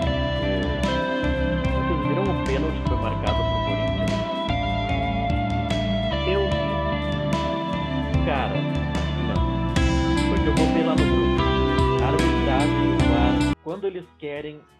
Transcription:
Already playing: E3 G3 C4 D4
0.01 C2 E4, floor tom
0.07 D5
0.42 C2 D4
0.63 floor tom
0.83 E4, snare
0.88 C5
1.23 C2 D4, floor tom
1.64 C2 C4, kick, floor tom
2.04 C3 D4
2.26 floor tom
2.45 C2, snare
2.85 G1 E4, kick
3.26 A1 G3 A3 E4 E5, kick, floor tom
3.67 A1 D4
3.88 floor tom
4.08 E4, snare
4.48 A1 D4 F5, floor tom
4.89 A1 C#4, floor tom
5.30 A2 D4, kick
5.50 floor tom
5.71 A1 E5, snare
6.11 C#2 E4 D5
6.51 D2 D3 F3 C4 E4, floor tom
6.92 D2 D4
7.12 floor tom
7.33 E4, snare
7.73 D2 D4, floor tom
8.14 D2 C4, kick, floor tom
8.55 D3 D4
8.75 floor tom
8.95 D2, snare
9.36 B1 E4, kick
9.75 C2 G3 C4 D4 E4 B4 E5, kick, floor tom, crash, tambourine
10.16 C2 D4, tambourine
10.37 floor tom
10.57 C4, snare, tambourine
10.97 C2 F4, floor tom, tambourine
11.37 C2 E4 G4, floor tom
11.78 C3 E4, kick, tambourine
11.99 floor tom
12.18 C2 B3 E4, snare, tambourine
12.59 B1 D4, tambourine
13.00 C2 C4 D4, floor tom, tambourine
13.40 C2 D4, tambourine

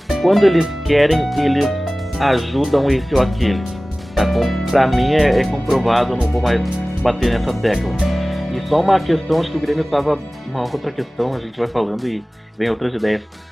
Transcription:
0.09 D2 D3 B3 E4 F#4 D5, kick, cross-stick, closed hi-hat, shaker
0.34 E5, closed hi-hat, shaker
0.60 cross-stick, closed hi-hat, shaker
0.85 A1 D#4 A4, kick, closed hi-hat, shaker
1.11 B1 B3 F#5, kick, closed hi-hat, shaker
1.36 F#2 F#5, closed hi-hat, shaker
1.61 D#4 A4 C5 D#5, cross-stick, closed hi-hat, shaker
1.87 E5, closed hi-hat, shaker
2.13 E2 E3 D4 G4 B4, kick, closed hi-hat, shaker
2.37 cross-stick, closed hi-hat, shaker
2.63 D4 G4 B4, closed hi-hat, shaker
2.89 B1, kick, closed hi-hat, shaker
3.15 A1 A2 G3 C#4 F#4, kick, cross-stick, closed hi-hat, shaker
3.40 E2 G3 C#4 F#4, closed hi-hat, shaker
3.66 closed hi-hat, shaker
3.91 kick, closed hi-hat, shaker
4.17 D2 D3 F#3 B3 D4 E4 F#4 B4 D5 E5, kick, cross-stick, closed hi-hat, shaker
4.42 F#3 B3 E4 E5, closed hi-hat, shaker
4.68 cross-stick, closed hi-hat, shaker
4.92 A1 F#5, kick, closed hi-hat, shaker
5.18 A1 A2 F#3 B3 E4, kick, closed hi-hat, shaker
5.43 A1, closed hi-hat, shaker
5.70 F#3 B3 E4, cross-stick, closed hi-hat, shaker
5.96 closed hi-hat, shaker
6.20 D2 D3 F#5, kick, closed hi-hat, shaker
6.46 F#3 B3 E4, cross-stick, closed hi-hat, shaker
6.72 closed hi-hat, shaker
6.97 A1, kick, closed hi-hat, shaker
7.22 A1 A2 F#3 B3 E4, kick, cross-stick, closed hi-hat, shaker
7.48 A1, closed hi-hat, shaker
7.72 B1 F#3 B3 E4, closed hi-hat, shaker
7.93 D3
7.99 D2 F#3 D4 F#4 B4 D5 E5, kick, crash, shaker
8.05 B3
8.09 E4

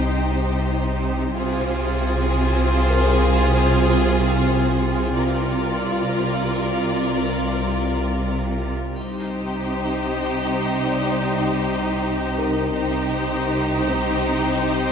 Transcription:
Already playing: C2 C3 D#4 G4 C5
1.36 C2 C3 F4 G#4 C5
2.90 A#4
5.16 C2 C3 F4 A#4 D5
5.91 F4 F5
8.96 C2 C3 D#4 G4 C5, triangle
10.87 D5
12.38 A#4
12.75 C2 C3 D#4 G4 C5
13.88 C4 C5

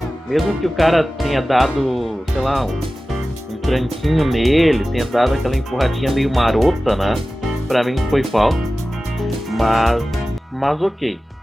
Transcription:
Already playing: B3 D#4
0.00 E4 F#4, shaker
0.38 C2 D#3 A#3 D4 D#4 F4 G4 A#4, kick, snare, crash
0.78 C2 D#3 A#3 D4 D#4 F4 G4 A#4, kick, snare
1.19 C2 D#3 A#3 D4 D#4 F4 G4 A#4, kick, snare
1.59 C2 D#3 A#3 D4 D#4 F4 G4 A#4, kick, snare, crash
2.27 G1 F3 A#3 D4 F4 G4, kick, crash, shaker
2.41 muted clean electric guitar stroke, shaker
2.55 G1, muted clean electric guitar stroke, snare, closed hi-hat
2.68 F3 A#3 D4 F4 G4, shaker
2.81 snare, closed hi-hat, shaker
2.95 muted clean electric guitar stroke, snare, shaker
3.09 C2 F3 A#3 D4 F4 G4, open hi-hat
3.23 muted clean electric guitar stroke, shaker
3.36 closed hi-hat, shaker
3.49 muted clean electric guitar stroke, shaker
3.63 A#1 F3 A#3 D4 F4 G4, kick, closed hi-hat
3.76 muted clean electric guitar stroke, shaker
3.89 muted clean electric guitar stroke, snare, closed hi-hat, shaker
4.03 A#1 F3 A#3 D4 A#4, kick, shaker
4.16 F1 F3 A#3 D4 G4, closed hi-hat
4.30 D#1 A#3 D4 F4 G4, muted clean electric guitar stroke, shaker
4.44 F#1 A#3 C#4 F4 G#4, muted clean electric guitar stroke, kick, closed hi-hat, shaker
4.58 A#3 C#4 F4 A#4, shaker
4.71 F#1 A#3 C#4 F4 A#4, closed hi-hat
4.84 A#3 C#4 F4 G#4, muted clean electric guitar stroke, shaker
4.98 muted clean electric guitar stroke, snare, closed hi-hat, shaker
5.12 A#3 C#4 F4 A#4, shaker
5.25 G#1 A#3 C#4 F4 G#4 A#4, kick, open hi-hat
5.39 muted clean electric guitar stroke, shaker
5.53 muted clean electric guitar stroke, kick, closed hi-hat, shaker
5.66 A#3 C#4 F4 C5, shaker
5.79 A#1 A#3 C#4 F4 G#4 A#4, kick, closed hi-hat
5.93 muted clean electric guitar stroke, shaker
6.06 C2 A#3 C#4 E4 G4, muted clean electric guitar stroke, snare, closed hi-hat, shaker
6.21 muted clean electric guitar stroke, shaker
6.34 G1 G3 C#4 E4 A#4, kick, closed hi-hat
6.47 A#3 C#4 E4 G4, muted clean electric guitar stroke, shaker
6.61 F1 G3 A3 C4 D#4 G4 A4, kick, closed hi-hat, shaker
6.75 muted clean electric guitar stroke, shaker
6.89 F1, muted clean electric guitar stroke, closed hi-hat
7.00 G3 A3 C4 D#4 G4 A4, shaker
7.14 snare, closed hi-hat, shaker
7.28 muted clean electric guitar stroke, shaker
7.42 A1 G3 A3 C4 D#4 G4 A4, open hi-hat
7.56 muted clean electric guitar stroke, shaker
7.70 closed hi-hat, shaker
7.83 muted clean electric guitar stroke, shaker
7.96 G1 G3 G#3 C4 D#4 G4 A4, kick, snare, closed hi-hat
8.03 A3
8.09 muted clean electric guitar stroke, shaker
8.23 muted clean electric guitar stroke, snare, closed hi-hat, shaker
8.37 G1 G3 C4 D#4 C5, shaker
8.51 A#1 G#3 C4 D#4 F4 A#4, kick, closed hi-hat
8.64 G#1, muted clean electric guitar stroke, shaker
8.77 A#1, muted clean electric guitar stroke, closed hi-hat, shaker
8.92 G#3 D#4 F4 A#4, shaker
9.05 A#1 G#3 D#4 F4 A#4, closed hi-hat, shaker
9.18 G#3 C4 D#4 G#4, muted clean electric guitar stroke, shaker
9.31 muted clean electric guitar stroke, snare, closed hi-hat, shaker
9.45 G#3 D#4 F4 A#4, shaker
9.59 C2 G#3 C4 D#4 F4 A#4, kick, open hi-hat, shaker
9.72 G#3 D#4 F4 G#4, muted clean electric guitar stroke, shaker
9.86 muted clean electric guitar stroke, kick, closed hi-hat, shaker
9.99 D2 G#3 D#4 F4 C5, shaker
10.13 C2 G#3 C4 D#4 F4 G#4 A#4, kick, closed hi-hat, shaker
10.26 A#1, muted clean electric guitar stroke, shaker

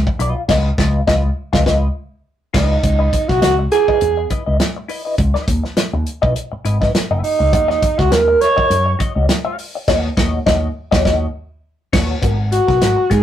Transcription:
0.07 muted clean electric guitar stroke, kick
0.19 B1 F4 B4 D#5, closed hi-hat
0.36 muted clean electric guitar stroke
0.48 C#2 F4 B4 D#5, kick, snare, crash
0.78 C#2 F4 B4 D#5, kick, snare
1.07 C#2 F4 B4 D#5, kick, snare
1.53 C#2 F4 B4 D#5, kick, snare
1.66 C#2 F4 B4 D#5, kick, snare
2.54 C#2 D#4 F4 B4 D#5, kick, snare, crash
2.83 C#2, muted clean electric guitar stroke, kick, closed hi-hat
2.99 E4 B4 D#5
3.13 kick, closed hi-hat
3.29 B1 F#4, muted clean electric guitar stroke, kick, snare
3.42 C#2 F#4, muted clean electric guitar stroke, snare, closed hi-hat
3.59 muted clean electric guitar stroke
3.72 G#4, snare, closed hi-hat
3.88 E4 B4 D#5, kick
4.01 E2, muted clean electric guitar stroke, closed hi-hat
4.17 muted clean electric guitar stroke
4.30 E4 B4 D#5, kick, closed hi-hat
4.46 C#2 E4 B4 D#5
4.60 muted clean electric guitar stroke, snare, closed hi-hat
4.76 muted clean electric guitar stroke
4.88 E4 B4 D#5, open hi-hat
5.05 E4 B4 D#5
5.18 C#2, muted clean electric guitar stroke, kick, closed hi-hat
5.34 E4 B4 D#5, snare
5.48 D#2, muted clean electric guitar stroke, kick, closed hi-hat
5.64 muted clean electric guitar stroke, snare
5.77 muted clean electric guitar stroke, snare, closed hi-hat
5.93 D#2, muted clean electric guitar stroke
6.06 closed hi-hat
6.22 B1 E4 B4 D#5, kick
6.36 muted clean electric guitar stroke, closed hi-hat
6.52 muted clean electric guitar stroke, muted picked electric bass stroke
6.65 G#1 E4 B4 D#5, closed hi-hat
6.81 E4 B4 D#5, kick, snare
6.94 muted picked electric bass stroke, muted clean electric guitar stroke, snare, closed hi-hat
7.11 F#1 E4 B4 E5
7.24 D#4, open hi-hat
7.39 C#2, muted clean electric guitar stroke
7.52 D#2, muted clean electric guitar stroke, kick, closed hi-hat
7.68 F#4 C#5 D#5, snare
7.82 muted clean electric guitar stroke, kick, closed hi-hat
7.98 C#2 F#4, muted clean electric guitar stroke, kick, snare
8.11 D#2 A#4, muted clean electric guitar stroke, snare, closed hi-hat
8.28 muted clean electric guitar stroke
8.41 C#5, snare, closed hi-hat
8.57 F#4 C#5 D#5, kick
8.69 F#2, muted clean electric guitar stroke, closed hi-hat
8.86 muted clean electric guitar stroke
8.99 F#4 C#5 D#5, kick, closed hi-hat
9.15 C#2 F#4 C#5 D#5
9.29 muted clean electric guitar stroke, snare, closed hi-hat
9.45 F#4 C#5 F5
9.58 muted clean electric guitar stroke, open hi-hat
9.75 muted clean electric guitar stroke
9.88 D#2 F#4 C#5 D#5, kick, snare, crash
10.17 D#2 F#4 C#5 D#5, kick, snare
10.46 D#2 F#4 C#5 D#5, kick, snare
10.91 D#2 F#4 C#5 D#5, kick, snare
11.05 D#2 F#4 C#5 D#5, kick, snare
11.93 D#2 F#4 C#5, kick, snare, crash
12.22 G#1 B3 F#4 A#4, kick, closed hi-hat
12.51 F#4, muted clean electric guitar stroke, closed hi-hat
12.67 B1 B3 F#4 A#4, kick, snare
12.81 G#1, snare, closed hi-hat
12.96 muted clean electric guitar stroke
13.10 G#2 B3 F#4 G#4 A#4, kick, snare, closed hi-hat

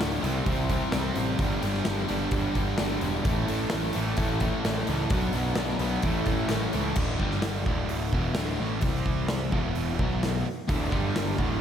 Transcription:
Already playing: D2 A2 D3
0.00 D1 D2 A2 D3 A3 F#4, snare, open hi-hat
0.22 C2 C3 G3 C4 E4 G4 C5, open hi-hat
0.44 C2 C3 G3 C4 E4 G4 C5, kick, open hi-hat
0.48 C4
0.69 C3 G3 C4 E4 G4 C5, kick, open hi-hat
0.91 C2 C3 G3 C4 E4 G4 C5, snare, open hi-hat
1.14 A1 C3 G3 C4 E4 G4 C5, open hi-hat
1.38 G1 G2 D3 G3 B3 D4 G4, kick, open hi-hat
1.43 G3
1.61 G1 G2 D3 G3 B3 D4 G4, open hi-hat
1.74 snare
1.84 G1 G2 D3 G3 B3 D4 G4, snare, open hi-hat
2.08 G1 G2 D3 G3 B3 D4 G4, open hi-hat
2.31 G1 G2 D3 G3 B3 D4 G4, kick, open hi-hat
2.54 G1 G2 D3 G3 B3 D4 G4, kick, open hi-hat
2.77 G1 G2 D3 G3 B3 D4 G4, snare, open hi-hat
3.01 E1 G2 D3 G3 B3 D4 G4, open hi-hat
3.24 A1 A2 E3 A3 C#4 E4 A4, kick, open hi-hat
3.47 A1 A2 E3 A3 C#4 E4 A4, open hi-hat
3.70 A1 A2 E3 A3 C#4 E4 A4, snare, open hi-hat
3.93 A1 A2 E3 A3 C#4 E4 A4, open hi-hat
4.17 A1 A2 E3 A3 C#4 E4 A4, kick, open hi-hat
4.40 A2 E3 A3 C#4 E4 A4, kick, open hi-hat
4.63 A1 A2 E3 A3 C#4 E4 A4, snare, open hi-hat
4.86 C#2 A2 E3 A3 C#4 E4 A4, open hi-hat
5.10 B1 B2 F#3 B3 D4 F#4 B4, kick, open hi-hat
5.33 B1 B2 F#3 B3 D4 F#4 B4, open hi-hat
5.55 B1 B2 F#3 B3 D4 F#4 B4, snare, open hi-hat
5.69 snare
5.79 B1 B2 F#3 B3 D4 F#4 B4, open hi-hat
6.02 A1 A2 E3 A3 C#4 E4 A4, kick, open hi-hat
6.25 A1 A2 E3 A3 C#4 E4 A4, kick, open hi-hat
6.49 A1 A2 E3 A3 C#4 E4 A4, snare, open hi-hat
6.72 C#2 A2 E3 A3 C#4 E4 A4, open hi-hat
6.96 D1 D2 A2 D3, kick, crash
7.20 G1 G2 D3 G3, kick
7.31 snare
7.42 snare, open hi-hat
7.66 D1 D2 A2 D3, kick
7.89 open hi-hat
8.13 E1 E2 B2 E3, kick
8.35 D1 D2 A2 D3, snare, open hi-hat
8.59 A1 A2 E3 A3
8.81 C2 C3 G3 C4, kick, open hi-hat
9.06 kick
9.28 snare, open hi-hat
9.52 E1 E2 B2 E3, kick
9.75 open hi-hat
9.99 B1 B2 F#3 B3, kick
10.23 snare, open hi-hat
10.45 muted overdriven electric guitar stroke, muted distorted electric guitar stroke, muted picked electric bass stroke
10.67 D1 D2 A2 D3, kick, open hi-hat
10.91 G1 G2 D3 G3, kick
11.16 snare, open hi-hat
11.38 D1 D2 A2 D3, kick

